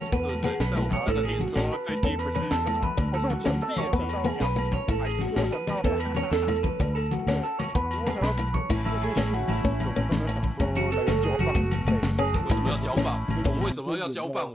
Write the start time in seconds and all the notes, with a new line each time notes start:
Already playing: C#5
0.03 low conga, maracas
0.12 E2 B3 B4, kick, closed hi-hat, maracas
0.27 closed hi-hat, low conga, low agogo, maracas
0.35 high conga
0.43 B3 G#4, closed hi-hat, low conga, low agogo
0.52 low conga
0.59 B1 B4, snare, closed hi-hat, low conga, maracas
0.66 low conga
0.75 E4, closed hi-hat, high conga, low conga, low agogo
0.84 maracas
0.91 C#5, kick, closed hi-hat, low conga
0.98 low conga, maracas
1.07 A1 E4 A4, kick, closed hi-hat, high conga, low agogo, maracas
1.16 maracas
1.23 G#4, closed hi-hat, low agogo, maracas
1.32 maracas
1.39 F#4, closed hi-hat, low conga, maracas
1.48 high conga
1.55 A1 C#4, snare, closed hi-hat, low conga, low agogo
1.63 maracas
1.72 B4, closed hi-hat, low conga
1.88 closed hi-hat, high conga, low agogo
1.96 low conga, maracas
2.03 E2 C#4 A4, kick, closed hi-hat, low conga
2.19 B4, closed hi-hat, low agogo, maracas
2.35 C#4 B4, closed hi-hat, low conga, low agogo
2.43 maracas
2.51 E2 A4, snare, closed hi-hat, maracas
2.59 low conga
2.67 E4, closed hi-hat, high conga, low agogo
2.74 maracas
2.83 B4, kick, closed hi-hat, low conga
2.97 D2 D4, kick, closed hi-hat, high conga, low agogo, maracas
3.14 A4, closed hi-hat, low agogo, maracas
3.22 maracas
3.30 F#4, closed hi-hat, low conga, maracas
3.37 high conga
3.44 D2 C#4, snare, closed hi-hat, low conga, low agogo
3.53 maracas
3.60 A4, closed hi-hat, low conga
3.77 C#5, closed hi-hat, high conga, low conga, low agogo
3.85 low conga, maracas
3.92 E2 B3 B4, kick, closed hi-hat, low conga
4.09 closed hi-hat, low agogo, maracas
4.16 high conga
4.24 B3 G#4, closed hi-hat, low conga, low agogo
4.33 maracas
4.40 B1 B4, snare, closed hi-hat, maracas
4.48 low conga
4.56 E4, closed hi-hat, high conga, low agogo
4.65 maracas
4.72 C#5, kick, closed hi-hat, low conga
4.88 A1 E4 A4, kick, closed hi-hat, high conga, low agogo, maracas
5.04 G#4, closed hi-hat, low agogo, maracas
5.13 maracas
5.19 F#4, snare, closed hi-hat, low conga, maracas
5.27 high conga
5.35 A1 C#4, snare, closed hi-hat, low conga, low agogo
5.44 maracas
5.52 B4, closed hi-hat, low conga
5.67 closed hi-hat, high conga, low conga, low agogo
5.75 low conga, maracas
5.84 E2 C#4 A4, kick, closed hi-hat
6.00 B4, closed hi-hat, low agogo, maracas
6.07 high conga
6.15 C#4 C#5, closed hi-hat, low conga, low agogo
6.24 maracas
6.31 E2 A4, snare, closed hi-hat, maracas
6.40 low conga
6.48 E4, closed hi-hat, high conga, low agogo
6.56 maracas
6.63 B4, kick, closed hi-hat, low conga
6.80 D2 D4, kick, closed hi-hat, high conga, low conga, low agogo, maracas
6.88 low conga
6.95 A4, closed hi-hat, low agogo
7.05 maracas
7.11 F#4, closed hi-hat, low conga, maracas
7.19 high conga
7.27 D2 C#4, snare, closed hi-hat, low conga, low agogo
7.36 low conga, maracas
7.43 A4, closed hi-hat, maracas
7.59 C#5, closed hi-hat, high conga, low conga, low agogo
7.68 low conga, maracas
7.75 E2 B3 B4, kick, closed hi-hat
7.91 closed hi-hat, low agogo, maracas
7.98 high conga
8.06 B3 G#4, closed hi-hat, low conga, low agogo
8.21 B1 B4, snare, closed hi-hat, maracas
8.37 E4, closed hi-hat, high conga, low agogo
8.47 maracas
8.54 C#5, kick, closed hi-hat, low conga
8.61 low conga
8.69 A1 A3 C#4 E4, kick, crash, high conga, low agogo, maracas
8.85 E4, closed hi-hat, low conga, low agogo, maracas
9.02 G#4, closed hi-hat, maracas
9.09 low conga
9.16 A1 C#4, snare, closed hi-hat, high conga, low conga, low agogo
9.25 low conga, maracas
9.32 F#4, closed hi-hat, low conga
9.42 maracas
9.48 A1 E4, closed hi-hat, low conga, low agogo, maracas
9.56 low conga, maracas
9.64 A1 C#4, kick, closed hi-hat, high conga
9.73 low conga, maracas
9.80 closed hi-hat, low conga, low agogo, maracas
9.88 maracas
9.96 A1 C#4, closed hi-hat, low agogo, maracas
10.11 A1, snare, closed hi-hat, high conga, low conga, maracas
10.19 low conga
10.27 E4, closed hi-hat, low agogo
10.36 maracas
10.43 kick, closed hi-hat, low conga
10.52 low conga
10.59 F#1 C#4 F#4, kick, closed hi-hat, high conga, low agogo, maracas
10.76 F#4, closed hi-hat, low conga, low agogo, maracas
10.92 A4, closed hi-hat, maracas
11.00 low conga, maracas
11.07 F#1 A3, snare, closed hi-hat, high conga, low conga, low agogo
11.17 low conga, maracas
11.24 G#4, closed hi-hat, low conga
11.33 maracas
11.39 F#1 F#4, closed hi-hat, low conga, low agogo, maracas
11.48 low conga, maracas
11.55 F#1 A3, kick, closed hi-hat, high conga
11.64 low conga, maracas
11.71 closed hi-hat, low conga, low agogo, maracas
11.80 maracas
11.85 F#1 A3, closed hi-hat, low agogo, maracas
12.03 F#1, snare, closed hi-hat, high conga, low conga, maracas
12.11 low conga
12.18 C#4 G#4, closed hi-hat, low agogo
12.27 maracas
12.34 A4, kick, closed hi-hat, low conga
12.43 low conga
12.49 A1 C#4 E4, kick, closed hi-hat, high conga, low agogo, maracas
12.65 closed hi-hat, low conga, low agogo, maracas
12.81 closed hi-hat, maracas
12.90 low conga, maracas
12.96 A1 C#4, snare, closed hi-hat, high conga, low conga, low agogo
13.05 low conga, maracas
13.12 closed hi-hat, low conga
13.22 maracas
13.28 A1, closed hi-hat, low conga, low agogo, maracas
13.35 low conga, maracas
13.44 A1 C#4, kick, closed hi-hat, high conga
13.52 low conga, maracas
13.59 closed hi-hat, low conga, low agogo, maracas